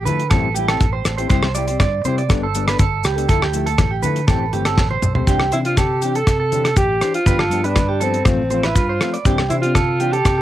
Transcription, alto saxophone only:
5.53 5.59 E4 medium
5.66 5.77 F4 medium
5.79 6.18 G4 medium
6.16 6.77 A4 loud
6.77 7.12 G4 loud
7.15 7.67 F4 medium
7.65 8.04 D4 medium
8.02 8.66 C4 medium
8.65 8.77 E4 medium
8.75 9.13 F4 medium
9.50 9.56 E4 medium
9.62 10.14 F4 medium
10.12 10.41 G4 loud

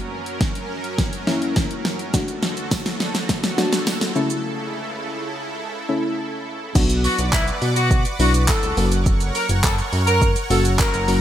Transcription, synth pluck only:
0.00 0.46 A#3 medium
0.00 0.46 C#4 medium
0.00 0.47 F#4 loud
1.27 1.95 A#3 medium
1.27 1.95 C#4 medium
1.27 1.95 E4 loud
2.14 3.04 A3 medium
2.14 3.04 D4 medium
2.14 3.04 F#4 loud
3.58 4.14 A3 medium
3.58 4.16 D4 medium
3.58 4.16 F#4 loud
4.15 5.08 C#3 medium
4.15 5.08 A3 medium
4.15 5.08 C#4 medium
4.15 5.08 E4 loud
5.89 6.56 C#3 medium
5.89 6.56 A3 medium
5.89 6.56 C#4 medium
5.89 6.56 E4 loud
6.75 7.65 F#3 medium
6.75 7.65 B3 medium
6.75 7.65 D4 medium
6.75 7.65 F#4 loud
8.19 8.64 F#3 medium
8.19 8.64 B3 medium
8.19 8.65 D4 medium
8.19 8.65 E4 medium
8.77 9.70 F#3 medium
8.77 9.70 A#3 medium
8.77 9.70 C#4 medium
8.77 9.70 F#4 medium
10.50 10.95 F#3 medium
10.50 10.95 A#3 medium
10.50 10.95 C#4 medium
10.50 10.95 F#4 medium
11.08 11.20 F#3 medium
11.08 11.20 A#3 medium
11.08 11.20 C#4 medium
11.08 11.20 F#4 medium

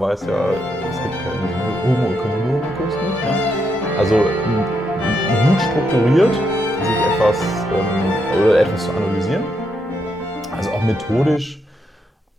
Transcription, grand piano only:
0.21 0.81 F2 medium
0.36 0.61 C5 soft
0.52 0.77 A4 soft
0.67 0.83 A#4 soft
0.82 1.42 E2 medium
0.97 1.22 C5 soft
1.12 1.37 A#4 soft
1.29 1.44 C5 soft
1.43 2.59 F2 medium
1.59 1.83 C5 medium
1.74 1.98 A4 soft
1.89 2.04 A#4 soft
2.04 2.28 A4 soft
2.19 2.42 F4 soft
2.34 2.49 E4 soft
2.49 2.63 F4 soft
2.62 3.20 D2 medium
2.77 3.01 C5 medium
2.92 3.16 A4 medium
3.08 3.22 A#4 soft
3.23 3.80 C#2 medium
3.38 3.61 A4 soft
3.53 3.76 G4 medium
3.69 3.83 A4 soft
3.83 4.97 D2 medium
3.98 4.21 A4 medium
4.13 4.36 F4 medium
4.28 4.42 G4 medium
4.44 4.66 A4 medium
4.58 4.81 F4 medium
4.73 4.87 E4 soft
4.87 5.01 F4 medium
5.02 5.59 A#1 medium
5.17 5.40 G4 medium
5.31 5.54 A#4 medium
5.46 5.60 C5 medium
5.61 6.18 C2 medium
5.76 5.99 G4 medium
5.90 6.14 A#4 medium
6.05 6.20 C5 medium
6.20 6.78 C#2 medium
6.35 6.58 G4 medium
6.50 6.74 A4 medium
6.65 6.80 A#4 medium
6.80 7.39 D2 medium
6.95 7.19 F4 medium
7.10 7.34 A4 medium
7.24 7.40 A#4 soft
7.40 7.99 A#1 medium
7.55 7.80 F4 medium
7.71 7.95 G4 medium
7.86 8.01 A4 soft
8.01 8.62 C2 medium
8.16 8.41 E4 soft
8.31 8.57 A#4 soft
8.48 8.64 C5 soft
8.64 9.86 F2 medium
8.79 9.04 F4 soft
8.95 9.20 A4 soft
9.11 9.27 A#4 soft
9.27 9.52 A4 soft
9.42 9.68 C4 soft
9.58 9.74 A#3 soft
9.73 9.89 C4 soft
9.89 10.48 F2 soft
10.04 10.29 A4 soft
10.20 10.44 C4 soft
10.35 10.50 D4 soft
10.50 11.09 E2 soft
10.66 10.90 C5 soft
10.81 11.05 A#4 soft
10.96 11.11 C5 soft
11.10 11.38 F2 soft
11.25 11.38 C5 soft

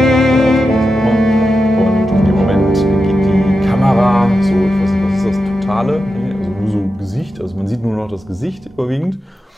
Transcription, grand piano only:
0.00 2.07 D2 soft
0.00 0.22 A2 soft
0.00 1.78 F#3 soft
0.00 0.02 A3 soft
0.00 0.56 A3 soft
0.00 1.05 A#3 soft
0.35 0.90 A2 soft
0.69 1.26 A3 soft
1.05 1.41 A#3 soft
1.42 1.99 A3 soft
1.78 2.12 F#3 soft
2.11 6.79 G1 soft
2.21 6.89 D2 soft
2.31 6.99 G3 soft
2.41 7.08 A#3 soft
2.51 7.18 D4 soft
2.60 7.27 G4 soft

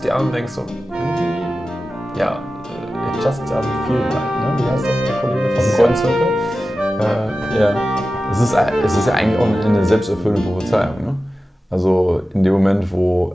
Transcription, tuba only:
0.00 0.25 C2 medium
0.42 0.93 G2 medium
0.91 1.23 F2 medium
1.40 1.91 F2 medium
1.90 2.06 A#1 medium
2.15 2.36 D2 medium
2.38 2.62 C2 medium
2.65 2.86 A#1 medium
2.88 3.20 A#1 loud
3.37 3.87 D2 loud
3.86 4.17 D#2 loud
4.34 4.82 A#1 loud
4.80 5.12 C2 loud
5.28 5.80 G2 loud
5.78 5.95 F2 loud
6.03 6.24 C2 medium
6.26 6.50 A1 loud
6.52 6.78 G1 medium
6.76 7.08 G2 loud
7.24 7.73 D2 loud
7.72 8.03 C2 loud
8.21 8.69 C2 loud
8.68 8.99 D2 loud
9.15 9.65 F2 loud
9.63 9.94 A#1 loud
10.11 10.43 F2 loud
10.61 10.84 A#1 loud

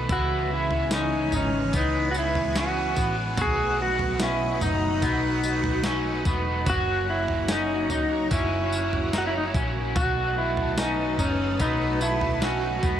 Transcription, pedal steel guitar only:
0.12 0.53 F#4 loud
0.53 0.90 E4 medium
0.94 1.35 D#4 loud
1.36 1.77 C#4 medium
1.77 2.10 D#4 medium
2.11 2.17 F#4 medium
2.19 2.59 E4 loud
2.60 3.15 F#4 loud
3.42 3.82 G#4 loud
3.82 4.23 F#4 loud
4.22 4.63 E4 loud
4.63 6.23 D#4 medium
6.70 7.10 F#4 loud
7.10 7.51 E4 loud
7.51 7.91 D#4 medium
7.92 8.32 D#4 medium
8.32 9.15 E4 medium
9.18 9.27 F#4 medium
9.27 9.36 E4 medium
9.37 9.46 D#4 medium
9.47 9.56 E4 medium
9.97 10.38 F#4 loud
10.38 10.78 E4 medium
10.79 11.21 D#4 medium
11.20 11.62 C#4 medium
11.61 12.02 D#4 loud
12.02 12.43 E4 loud
12.43 12.99 F#4 medium

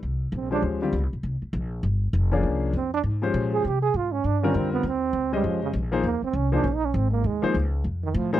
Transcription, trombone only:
0.36 0.52 C4 medium
0.53 0.63 D4 loud
2.77 2.92 C4 medium
2.94 3.00 D4 loud
3.53 3.68 G#4 loud
3.67 3.81 G4 medium
3.82 3.98 G#4 loud
3.97 4.13 F4 medium
4.12 4.27 C#4 medium
4.26 4.44 D4 medium
4.43 4.58 C#4 medium
4.56 4.72 C4 medium
4.72 4.89 B3 medium
4.87 5.33 C4 medium
5.34 5.48 G3 medium
5.47 5.62 F3 medium
5.63 5.70 C#3 medium
6.05 6.22 A#3 medium
6.24 6.37 C4 medium
6.35 6.54 C#4 medium
6.53 6.67 D4 loud
6.65 6.77 C#4 medium
6.75 6.87 D#4 loud
6.85 6.97 C#4 medium
6.96 7.11 C4 medium
7.11 7.28 A#3 medium
7.26 7.55 G#3 medium
8.03 8.18 D#3 medium
8.16 8.34 F3 medium
8.34 8.39 G3 medium

